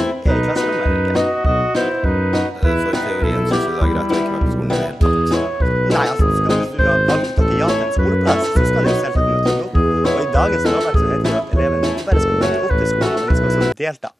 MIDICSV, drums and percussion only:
0, 0, Header, 1, 2, 480
1, 0, Start_track
1, 0, Key_signature, 1, "minor"
1, 0, Tempo, 592885
1, 206, Time_signature, 2, 2, 24, 8
1, 4050, Key_signature, 4, "major"
1, 11111, End_track
2, 0, Start_track
2, 0, Title_t, "Drums"
2, 207, Note_on_c, 9, 36, 61
2, 288, Note_off_c, 9, 36, 0
2, 453, Note_on_c, 9, 38, 68
2, 534, Note_off_c, 9, 38, 0
2, 575, Note_on_c, 9, 38, 18
2, 656, Note_off_c, 9, 38, 0
2, 692, Note_on_c, 9, 36, 44
2, 773, Note_off_c, 9, 36, 0
2, 932, Note_on_c, 9, 38, 57
2, 1012, Note_off_c, 9, 38, 0
2, 1171, Note_on_c, 9, 36, 59
2, 1251, Note_off_c, 9, 36, 0
2, 1416, Note_on_c, 9, 38, 69
2, 1497, Note_off_c, 9, 38, 0
2, 1649, Note_on_c, 9, 36, 42
2, 1730, Note_off_c, 9, 36, 0
2, 1892, Note_on_c, 9, 38, 72
2, 1973, Note_off_c, 9, 38, 0
2, 2127, Note_on_c, 9, 36, 66
2, 2208, Note_off_c, 9, 36, 0
2, 2373, Note_on_c, 9, 38, 77
2, 2454, Note_off_c, 9, 38, 0
2, 2605, Note_on_c, 9, 36, 42
2, 2686, Note_off_c, 9, 36, 0
2, 2849, Note_on_c, 9, 38, 64
2, 2930, Note_off_c, 9, 38, 0
2, 3087, Note_on_c, 9, 36, 70
2, 3168, Note_off_c, 9, 36, 0
2, 3337, Note_on_c, 9, 38, 66
2, 3418, Note_off_c, 9, 38, 0
2, 3573, Note_on_c, 9, 36, 52
2, 3653, Note_off_c, 9, 36, 0
2, 3819, Note_on_c, 9, 38, 70
2, 3900, Note_off_c, 9, 38, 0
2, 4054, Note_on_c, 9, 49, 58
2, 4056, Note_on_c, 9, 36, 75
2, 4135, Note_off_c, 9, 49, 0
2, 4137, Note_off_c, 9, 36, 0
2, 4298, Note_on_c, 9, 38, 63
2, 4379, Note_off_c, 9, 38, 0
2, 4536, Note_on_c, 9, 36, 47
2, 4617, Note_off_c, 9, 36, 0
2, 4776, Note_on_c, 9, 38, 75
2, 4857, Note_off_c, 9, 38, 0
2, 4895, Note_on_c, 9, 38, 55
2, 4976, Note_off_c, 9, 38, 0
2, 5014, Note_on_c, 9, 36, 70
2, 5095, Note_off_c, 9, 36, 0
2, 5256, Note_on_c, 9, 38, 70
2, 5337, Note_off_c, 9, 38, 0
2, 5494, Note_on_c, 9, 36, 49
2, 5575, Note_off_c, 9, 36, 0
2, 5733, Note_on_c, 9, 38, 70
2, 5814, Note_off_c, 9, 38, 0
2, 5852, Note_on_c, 9, 38, 50
2, 5933, Note_off_c, 9, 38, 0
2, 5971, Note_on_c, 9, 36, 71
2, 6052, Note_off_c, 9, 36, 0
2, 6213, Note_on_c, 9, 38, 70
2, 6294, Note_off_c, 9, 38, 0
2, 6449, Note_on_c, 9, 36, 45
2, 6530, Note_off_c, 9, 36, 0
2, 6697, Note_on_c, 9, 38, 69
2, 6778, Note_off_c, 9, 38, 0
2, 6818, Note_on_c, 9, 38, 54
2, 6899, Note_off_c, 9, 38, 0
2, 6931, Note_on_c, 9, 36, 73
2, 7012, Note_off_c, 9, 36, 0
2, 7179, Note_on_c, 9, 38, 68
2, 7260, Note_off_c, 9, 38, 0
2, 7411, Note_on_c, 9, 36, 50
2, 7492, Note_off_c, 9, 36, 0
2, 7658, Note_on_c, 9, 38, 70
2, 7739, Note_off_c, 9, 38, 0
2, 7895, Note_on_c, 9, 36, 61
2, 7976, Note_off_c, 9, 36, 0
2, 8138, Note_on_c, 9, 38, 71
2, 8219, Note_off_c, 9, 38, 0
2, 8376, Note_on_c, 9, 36, 50
2, 8457, Note_off_c, 9, 36, 0
2, 8620, Note_on_c, 9, 38, 68
2, 8701, Note_off_c, 9, 38, 0
2, 8738, Note_on_c, 9, 38, 55
2, 8819, Note_off_c, 9, 38, 0
2, 8859, Note_on_c, 9, 36, 71
2, 8940, Note_off_c, 9, 36, 0
2, 9104, Note_on_c, 9, 38, 74
2, 9185, Note_off_c, 9, 38, 0
2, 9335, Note_on_c, 9, 36, 52
2, 9416, Note_off_c, 9, 36, 0
2, 9576, Note_on_c, 9, 38, 66
2, 9657, Note_off_c, 9, 38, 0
2, 9689, Note_on_c, 9, 38, 50
2, 9770, Note_off_c, 9, 38, 0
2, 9810, Note_on_c, 9, 36, 72
2, 9891, Note_off_c, 9, 36, 0
2, 10048, Note_on_c, 9, 38, 80
2, 10129, Note_off_c, 9, 38, 0
2, 10289, Note_on_c, 9, 36, 45
2, 10370, Note_off_c, 9, 36, 0
2, 10534, Note_on_c, 9, 38, 73
2, 10615, Note_off_c, 9, 38, 0
2, 10654, Note_on_c, 9, 38, 45
2, 10735, Note_off_c, 9, 38, 0
2, 10770, Note_on_c, 9, 36, 70
2, 10851, Note_off_c, 9, 36, 0
2, 11017, Note_on_c, 9, 38, 71
2, 11098, Note_off_c, 9, 38, 0
2, 11111, End_track
0, 0, End_of_file